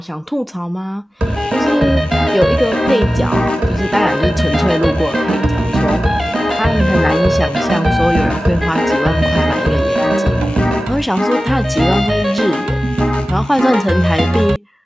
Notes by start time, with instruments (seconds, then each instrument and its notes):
1.21 fingered electric bass G#1, bombo low, bombo rim, cowbell, long guiro
1.36 soprano saxophone G#4
1.51 accordion C4 D#4 G#4, soprano saxophone A#4, bombo rim, high conga, short guiro
1.66 soprano saxophone C5, bombo rim, short guiro
1.81 fingered electric bass D#2, soprano saxophone D#5, bombo low, bombo rim, cowbell, long guiro
1.96 soprano saxophone D#5
2.11 fingered electric bass D#2, accordion C4 D#4 G#4, soprano saxophone F5, bombo rim, high conga, short guiro
2.27 soprano saxophone D#5, bombo rim, short guiro
2.41 fingered electric bass D#2, soprano saxophone C#5, bombo low, bombo rim, cowbell, long guiro
2.57 soprano saxophone D#5
2.71 accordion A#3 D#4 G4, soprano saxophone C5, bombo rim, high conga, short guiro
2.86 soprano saxophone A#4, bombo rim, low conga, short guiro
3.02 fingered electric bass A#1, bombo low, bombo rim, cowbell, long guiro
3.17 high conga
3.32 fingered electric bass A#1, accordion A#3 D#4 G4, bombo rim, high conga, low conga, low timbale, short guiro
3.47 bombo rim, short guiro
3.62 fingered electric bass G#1, bombo low, bombo rim, cowbell, long guiro
3.78 soprano saxophone G#4
3.92 accordion C4 D#4 G#4, soprano saxophone A#4, bombo rim, high conga, short guiro
4.07 soprano saxophone C5, bombo rim, short guiro
4.23 fingered electric bass D#2, soprano saxophone D#5, bombo low, bombo rim, cowbell
4.38 soprano saxophone D#5, high conga
4.52 fingered electric bass D#2, accordion C4 D#4 G#4, soprano saxophone F5, bombo rim, high conga, short guiro
4.68 soprano saxophone D#5, bombo rim, short guiro
4.83 fingered electric bass D#2, soprano saxophone C#5, bombo low, bombo rim, cowbell, long guiro
4.99 soprano saxophone D#5
5.13 accordion A#3 D#4 G4, soprano saxophone C5, bombo rim, high conga, short guiro
5.28 soprano saxophone A#4, bombo rim, low conga, high timbale, short guiro
5.43 fingered electric bass A#1, bombo low, bombo rim, cowbell, high timbale, long guiro
5.58 low timbale
5.73 fingered electric bass C2, accordion A#3 D#4 G4, bombo rim, high conga, low conga, short guiro
5.88 fingered electric bass A#1, bombo rim, low timbale, short guiro
6.04 fingered electric bass G#1, soprano saxophone G#5, bombo low, bombo rim, cowbell, long guiro
6.20 soprano saxophone F5
6.34 accordion C4 D#4 G#4, soprano saxophone D#5, bombo rim, high conga, short guiro
6.49 soprano saxophone F5, bombo rim, short guiro
6.64 fingered electric bass D#2, soprano saxophone D#5, bombo low, bombo rim, cowbell, long guiro
6.80 soprano saxophone C5, high conga
6.94 fingered electric bass D#2, accordion C4 D#4 G#4, bombo rim, high conga, low timbale, short guiro
7.09 soprano saxophone C#5, bombo rim, short guiro
7.24 fingered electric bass D#2, bombo low, bombo rim, cowbell, long guiro
7.40 soprano saxophone D#5
7.55 accordion A#3 D#4 G4, soprano saxophone F5, bombo rim, high conga, short guiro
7.70 soprano saxophone D#5, bombo rim, low conga, short guiro
7.84 fingered electric bass A#1, soprano saxophone G5, bombo low, bombo rim, cowbell, long guiro
8.15 fingered electric bass A#1, accordion A#3 D#4 F4, bombo low, bombo rim, high conga, low conga, short guiro
8.30 bombo rim, short guiro
8.45 fingered electric bass G#1, bombo low, bombo rim, cowbell, long guiro
8.61 soprano saxophone G#4
8.75 accordion C4 D#4 G#4, soprano saxophone A#4, bombo rim, high conga, short guiro
8.90 soprano saxophone C5, bombo rim, short guiro
9.05 fingered electric bass D#2, soprano saxophone D#5, bombo low, bombo rim, cowbell, long guiro
9.21 soprano saxophone D#5, high conga
9.35 fingered electric bass D#2, accordion C4 D#4 G#4, bombo rim, high conga, low timbale, short guiro
9.50 soprano saxophone C5, bombo rim, short guiro
9.65 fingered electric bass D#2, soprano saxophone C#5, bombo low, bombo rim, cowbell, long guiro
9.96 accordion A#3 D#4 G4, bombo rim, high conga, short guiro
10.11 bombo rim, low conga, short guiro
10.26 fingered electric bass A#1, bombo low, bombo rim, cowbell, long guiro
10.41 high timbale
10.56 fingered electric bass A#1, accordion A#3 D#4 G4, bombo low, bombo rim, high conga, low conga, high timbale, short guiro
10.71 bombo rim, low timbale, short guiro
10.86 fingered electric bass G#1, high timbale, long guiro
11.17 accordion C4 D#4 G#4, high conga, high timbale, short guiro
11.32 soprano saxophone A#4, high timbale, short guiro
11.47 fingered electric bass C2, soprano saxophone C5, high timbale, long guiro
11.64 soprano saxophone D#5
11.77 fingered electric bass C2, accordion C4 D#4 G#4, soprano saxophone F5, high conga, high timbale, low timbale, short guiro
11.93 high timbale, short guiro
12.07 fingered electric bass G#1, soprano saxophone D#5, high timbale, long guiro
12.24 soprano saxophone C#5
12.38 accordion C4 D#4 G#4, soprano saxophone C5, high conga, high timbale, short guiro
12.52 soprano saxophone G#4, high timbale, short guiro
12.68 fingered electric bass C2, high timbale, long guiro
12.83 high conga
12.98 fingered electric bass C2, accordion C4 D#4 G#4, high conga, high timbale, low timbale, short guiro
13.13 high timbale, short guiro
13.28 fingered electric bass C#2, high timbale, long guiro
13.58 accordion C#4 F4 G#4, high conga, high timbale, short guiro
13.73 soprano saxophone A#4, high timbale, short guiro
13.88 fingered electric bass F2, soprano saxophone C5, high timbale, long guiro
14.04 soprano saxophone D#5
14.18 fingered electric bass F2, accordion C#4 F4 G#4, soprano saxophone F5, high conga, high timbale, short guiro
14.33 soprano saxophone C#5, high timbale, short guiro
14.49 fingered electric bass C#2, high timbale, long guiro